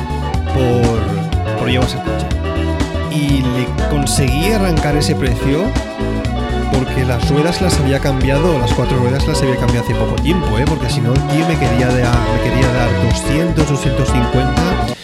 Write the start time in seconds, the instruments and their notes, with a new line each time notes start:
Already playing: string section D3 B3 F#4, violin section A4 A5
0.08 fingered electric bass D2, muted clean electric guitar stroke, open hi-hat
0.22 clean electric guitar F#4 B4 D5, closed hi-hat
0.33 fingered electric bass E2, string section E3 D4 G4, violin section G4 G5, muted clean electric guitar stroke, kick, closed hi-hat
0.46 clean electric guitar E4 G4 D5, snare, closed hi-hat
0.57 clean electric guitar E4 G4 D5, open hi-hat
0.70 fingered electric bass G2, muted clean electric guitar stroke, closed hi-hat
0.82 muted clean electric guitar stroke, kick, snare, clap
0.95 fingered electric bass E2, clean electric guitar E4 G4 D5, closed hi-hat
1.06 fingered electric bass E3, muted clean electric guitar stroke, open hi-hat
1.21 muted clean electric guitar stroke, closed hi-hat
1.30 fingered electric bass F#2, string section F#3 E4 A4, violin section F#4 F#5, muted clean electric guitar stroke, kick, closed hi-hat
1.45 fingered electric bass A2, clean electric guitar E4 A4 C#5, closed hi-hat
1.56 clean electric guitar E4 A4 C#5, open hi-hat
1.69 fingered electric bass F#2, muted clean electric guitar stroke, closed hi-hat
1.81 muted clean electric guitar stroke, kick, snare, clap
1.94 muted clean electric guitar stroke, closed hi-hat
2.05 fingered electric bass D2, clean electric guitar E4 A4 C#5, open hi-hat
2.20 clean electric guitar E4 A4 C#5, closed hi-hat
2.30 fingered electric bass E2, string section E3 D4 G4, violin section E4 E5, muted clean electric guitar stroke, kick, closed hi-hat
2.44 clean electric guitar E4 G4 D5, closed hi-hat
2.55 fingered electric bass E2, clean electric guitar E4 G4 D5, open hi-hat
2.69 muted clean electric guitar stroke, closed hi-hat
2.80 muted clean electric guitar stroke, kick, snare, clap
2.94 fingered electric bass E2, clean electric guitar E4 G4 D5, closed hi-hat
3.03 fingered electric bass E3, muted clean electric guitar stroke, open hi-hat
3.18 muted clean electric guitar stroke, closed hi-hat
3.29 fingered electric bass D2, string section D3 B3 F#4, violin section D4 D5, muted clean electric guitar stroke, kick, closed hi-hat
3.43 clean electric guitar F#4 B4 D5, closed hi-hat
3.53 clean electric guitar F#4 B4 D5, open hi-hat
3.67 fingered electric bass D2, muted clean electric guitar stroke, closed hi-hat
3.77 fingered electric bass B1, string section A3 E4, violin section F#4 F#5, clean electric guitar A4 B4 E5, kick, snare
3.92 muted clean electric guitar stroke
4.02 fingered electric bass F#1, muted clean electric guitar stroke, mid tom
4.15 clean electric guitar A4 B4 E5, floor tom
4.27 fingered electric bass G1, string section G3 F#4 B4, violin section F#4 F#5, muted clean electric guitar stroke, kick, closed hi-hat
4.41 clean electric guitar D4 F#4 B4, closed hi-hat
4.52 clean electric guitar D4 F#4 B4, open hi-hat
4.65 fingered electric bass A1, muted clean electric guitar stroke, closed hi-hat
4.76 muted clean electric guitar stroke, kick, snare, clap
4.90 fingered electric bass G1, clean electric guitar D4 F#4 B4, closed hi-hat
5.01 fingered electric bass G2, muted clean electric guitar stroke, open hi-hat
5.15 muted clean electric guitar stroke, closed hi-hat
5.26 fingered electric bass A1, string section A3 C#4 G4, violin section E4 E5, muted clean electric guitar stroke, kick, closed hi-hat
5.39 fingered electric bass B1, clean electric guitar C#4 G4 B4, closed hi-hat
5.49 clean electric guitar C#4 G4 B4, open hi-hat
5.64 fingered electric bass A1, muted clean electric guitar stroke, closed hi-hat
5.74 muted clean electric guitar stroke, kick, snare, clap
5.88 muted clean electric guitar stroke, closed hi-hat
5.98 fingered electric bass A1, clean electric guitar C#4 G4 B4, open hi-hat
6.12 clean electric guitar C#4 G4 B4, closed hi-hat
6.23 fingered electric bass B1, string section B3 D4, violin section F#4 F#5, muted clean electric guitar stroke, kick, closed hi-hat
6.36 clean electric guitar F#4 A4 D5, closed hi-hat
6.47 fingered electric bass B1, clean electric guitar F#4 A4 D5, open hi-hat
6.62 muted clean electric guitar stroke, closed hi-hat
6.72 muted clean electric guitar stroke, kick, snare, clap
6.86 fingered electric bass B1, clean electric guitar F#4 A4 D5, closed hi-hat
6.97 fingered electric bass E2, string section E3 E4 G4 A4, violin section G4 G5, muted clean electric guitar stroke, open hi-hat
7.12 muted clean electric guitar stroke, closed hi-hat
7.23 fingered electric bass E3, muted clean electric guitar stroke, kick, closed hi-hat
7.36 clean electric guitar G4 A4 D5, closed hi-hat
7.47 clean electric guitar G4 A4 D5, open hi-hat
7.61 fingered electric bass E2, muted clean electric guitar stroke, closed hi-hat
7.72 fingered electric bass E2, clean electric guitar G4 A4 D5, kick, snare, clap
7.86 muted clean electric guitar stroke, closed hi-hat
7.96 fingered electric bass F#1, muted clean electric guitar stroke, open hi-hat
8.10 clean electric guitar G4 A4 D5, closed hi-hat
8.21 fingered electric bass G1, string section G3 F#4 B4, violin section A4 A5, muted clean electric guitar stroke, kick, closed hi-hat
8.35 clean electric guitar F#4 B4 D5, snare, closed hi-hat
8.45 clean electric guitar F#4 B4 D5, open hi-hat
8.59 fingered electric bass A1, muted clean electric guitar stroke, closed hi-hat
8.70 muted clean electric guitar stroke, kick, snare, clap
8.84 fingered electric bass G1, clean electric guitar F#4 B4 D5, closed hi-hat
8.95 fingered electric bass G2, muted clean electric guitar stroke, open hi-hat
9.08 muted clean electric guitar stroke, closed hi-hat
9.18 fingered electric bass A1, string section A3 C#4 G4, violin section B4 B5, muted clean electric guitar stroke, kick, closed hi-hat
9.33 fingered electric bass B1, clean electric guitar G4 B4 C#5, closed hi-hat
9.44 clean electric guitar G4 B4 C#5, open hi-hat
9.57 fingered electric bass A1, muted clean electric guitar stroke, closed hi-hat
9.69 muted clean electric guitar stroke, kick, snare, clap
9.82 muted clean electric guitar stroke, closed hi-hat
9.92 fingered electric bass A1, clean electric guitar G4 B4 C#5, open hi-hat
10.07 clean electric guitar G4 B4 C#5, closed hi-hat
10.17 fingered electric bass B1, string section B3 D4, violin section A4 A5, muted clean electric guitar stroke, kick, closed hi-hat
10.30 clean electric guitar F#4 A4 D5, closed hi-hat
10.41 fingered electric bass B1, clean electric guitar F#4 A4 D5, open hi-hat
10.55 muted clean electric guitar stroke, closed hi-hat
10.66 muted clean electric guitar stroke, kick, snare, clap
10.80 fingered electric bass B1, clean electric guitar F#4 A4 D5, closed hi-hat
10.90 fingered electric bass D3, string section D3 C#4 E4 F#4, violin section F#4 F#5, muted clean electric guitar stroke, open hi-hat
11.05 muted clean electric guitar stroke, closed hi-hat
11.15 fingered electric bass D3, muted clean electric guitar stroke, kick, snare
11.28 clean electric guitar E4 F#4 C#5, snare
11.39 clean electric guitar E4 F#4 C#5, snare
11.53 fingered electric bass D2, muted clean electric guitar stroke, snare
11.63 fingered electric bass D2, clean electric guitar E4 F#4 C#5, kick, snare
11.78 muted clean electric guitar stroke, snare
11.88 fingered electric bass E1, muted clean electric guitar stroke, snare
12.01 clean electric guitar E4 F#4 C#5, snare
12.13 fingered electric bass F#1, horn section F#3 A3 E4 A4, string section F#3 E4 A4, violin section E4 E5, muted clean electric guitar stroke, kick, crash
12.26 clean electric guitar E4 A4 C#5, snare, closed hi-hat
12.37 clean electric guitar E4 A4 C#5, open hi-hat
12.51 fingered electric bass A1, horn section A3 C#4 F#4 C#5, muted clean electric guitar stroke, closed hi-hat
12.62 horn section F#3 A3 E4 A4, muted clean electric guitar stroke, kick, snare, clap
12.75 fingered electric bass F#1, clean electric guitar E4 A4 C#5, closed hi-hat
12.86 fingered electric bass F#2, horn section B3 G4 B4, muted clean electric guitar stroke, open hi-hat
12.99 muted clean electric guitar stroke, closed hi-hat
13.10 muted clean electric guitar stroke, kick, closed hi-hat
13.24 fingered electric bass F#1, clean electric guitar E4 A4 C#5, closed hi-hat
13.34 horn section B3 G4 B4, clean electric guitar E4 A4 C#5, open hi-hat
13.48 fingered electric bass A1, muted clean electric guitar stroke, closed hi-hat
13.58 horn section A3 C#4 F#4 C#5, muted clean electric guitar stroke, kick, snare, clap
13.72 muted clean electric guitar stroke, closed hi-hat
13.82 fingered electric bass A1, clean electric guitar E4 A4 C#5, open hi-hat
13.96 clean electric guitar E4 A4 C#5, closed hi-hat
14.06 fingered electric bass B1, horn section F#3 A3 D4 A4, string section A3 B3 D4, violin section F#4 F#5, muted clean electric guitar stroke, kick, closed hi-hat
14.20 clean electric guitar F#4 A4 D5, snare, closed hi-hat
14.31 fingered electric bass B1, clean electric guitar F#4 A4 D5, open hi-hat
14.45 horn section B3 D4 A4 D5, muted clean electric guitar stroke, closed hi-hat
14.55 horn section F#3 B3 D4 B4, muted clean electric guitar stroke, kick, snare, clap
14.69 fingered electric bass B1, clean electric guitar F#4 A4 D5, closed hi-hat
14.80 fingered electric bass B2, muted clean electric guitar stroke, open hi-hat